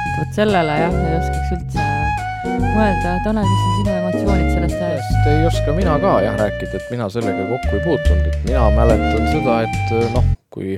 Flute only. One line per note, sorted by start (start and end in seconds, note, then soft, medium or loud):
0.00 0.22 G#5 medium
0.51 0.89 F5 medium
0.92 1.57 F#5 medium
1.76 2.20 G#5 medium
2.18 2.59 F#5 medium
2.61 3.25 G#5 medium
3.43 3.82 B5 medium
3.85 4.24 D#5 medium
4.27 4.66 F5 medium
4.70 5.00 D#5 medium
4.98 5.12 F#5 medium
5.12 5.51 F#5 medium
5.54 5.79 D#5 medium
5.82 6.92 D5 medium
7.23 7.67 F5 medium
7.66 8.34 D5 medium
8.51 8.95 D#5 medium
8.93 9.36 F5 medium
9.34 9.60 G5 medium
9.62 10.13 G5 medium